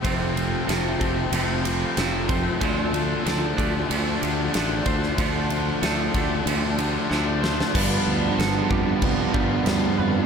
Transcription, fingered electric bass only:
\new Staff \with { instrumentName = "Fingered electric bass" } { \clef bass \time 4/4 \key d \minor \tempo 4 = 94 f,,4 f,,8 f,,8 f,,4 f,,4 | d,4 d,8 d,8 d,8 d,8 a,,8 d,8 | d,4 d,8 d,8 d,4 d,4 | \key g \mixolydian g,,8 d,8 g,,8 f,8 c,8 g,,8 d,8 f,8 | }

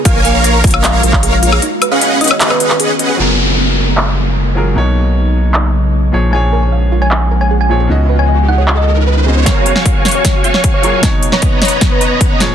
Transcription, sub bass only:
\new Staff \with { instrumentName = "Sub bass" } { \clef bass \time 4/4 \key fis \major \tempo 4 = 153 ais,,8. ais,,8. ais,,4 ais,,4. | r1 | fis,,1 | b,,2.~ b,,8 ais,,8~ |
ais,,1 | cis,1 | r1 | r1 | }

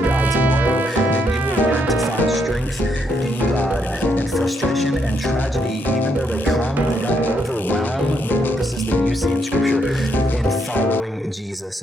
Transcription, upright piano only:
\new Staff \with { instrumentName = "Upright piano" } { \time 4/4 \key f \minor \tempo 4 = 196 r4 <c' e' g'>8 r8 <c' e' g'>8 r8 <c' e' g'>8 r8 | r4 <bes ees' g'>8 r8 <bes ees' g'>8 r8 <bes ees' bes'>8 r8 | r4 <c' f' aes'>8 r8 <c' f' aes'>8 r8 <c' f' aes'>8 r8 | r4 <des' f' bes'>8 r8 <des' f' bes'>8 r8 <des' f' des''>8 r8 |
r4 <c' e' g'>8 r8 <c' e' g'>8 r8 <c' e' g'>8 r8 | r4 <bes ees' g'>8 r8 <bes ees' g'>8 r8 <bes ees' g'>8 r8 | r4 <c' f' aes'>8 r8 <c' f' aes'>8 r8 <c' f' aes'>8 r8 | r4 <des' f' bes'>8 r8 <des' f' bes'>8 r8 <des' f' aes'>8 r8 |
r4 <c' e' g'>8 r8 <c' e' g'>8 r8 <c' e' g'>8 r8 | }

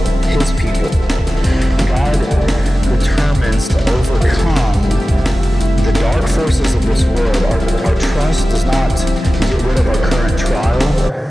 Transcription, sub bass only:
\new Staff \with { instrumentName = "Sub bass" } { \clef bass \time 4/4 \key f \major \tempo 4 = 173 d,,8. d,,8. d,,8. r16 d,,8. d,,8. | f,,8. f,,8. f,,8. r16 f,,8. f,,8. | f,,8. f,,8. f,,8. r16 f,,8. f,,8. | f,,8. f,,8. f,,8. r16 f,,8. f,,8. |
f,,8. f,,8. f,,8. r16 f,,8. f,,8. | d,,8. d,,8. d,,8. r16 d,,8. d,,8. | d,,8. d,,8. d,,8. r16 d,,8. d,,8. | d,,8. d,,8. d,,8. r16 d,,8. d,,8. | }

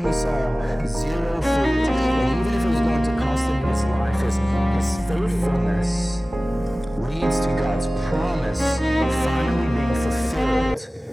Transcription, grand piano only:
<<
  \new Staff \with { instrumentName = "Grand piano" } { \time 4/4 \key f \minor \tempo 4 = 67 <g bes ees' bes'>4 <g bes ees' bes'>4 <ges g bes ees' f'>4 <g bes ees' f'>4 | <f des' f'>4 <f des' f'>4 <f aes des' aes'>4 <f aes des' aes'>4 | <f c' ees' aes'>4 <f c' ees' bes'>4 <f c' ees' g'>4 <f c' ees' bes'>4 | }
  \new Staff \with { instrumentName = "Grand piano" } { \clef bass \time 4/4 \key f \minor bes,4. r2 r8 | aes,4. r2 r8 | c4. r2 r8 | }
>>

